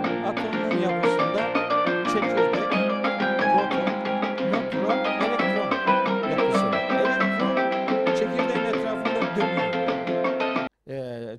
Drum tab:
RD |x-xxx-xxx-xxx-xx|x-xxx-xxx-xxx-xx|x-xxx-xxx-xxx-xx|x-xxx-xxx-xxx-xx|
SD |r-r-r-rr-r-r-r-r|r-r-r-rr-r-r-r-r|r-r-r-rr-r-r-r-r|r-r-r-rr-r-r-r-r|
BD |o--oo--oo--oo--o|o--oo--oo--oo--o|o--oo--oo--oo--o|o--oo--oo--oo--o|